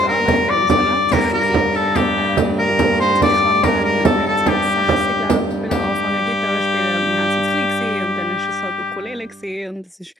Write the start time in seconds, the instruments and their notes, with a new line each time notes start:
Already playing: viola da gamba G2
0.08 shawm A#4
0.28 riq, frame drum
0.49 shawm D5
0.70 viola da gamba G2, shawm D5, riq, frame drum
1.12 shawm A#4, riq, frame drum
1.33 shawm A#4
1.54 frame drum
1.75 shawm A4, riq
1.95 shawm G4, riq, frame drum
2.17 frame drum
2.37 riq, frame drum
2.59 shawm A#4
2.79 riq, frame drum
3.00 shawm C5, riq
3.22 shawm D5, riq, frame drum
3.43 frame drum
3.63 shawm A#4, riq, frame drum
3.84 shawm A#4
4.05 shawm A4, riq, frame drum
4.26 shawm A4, riq
4.46 shawm G4, riq, frame drum
4.68 frame drum
4.89 frame drum
5.30 riq, frame drum
5.51 riq, frame drum
5.70 viola da gamba G2, shawm G4, riq, frame drum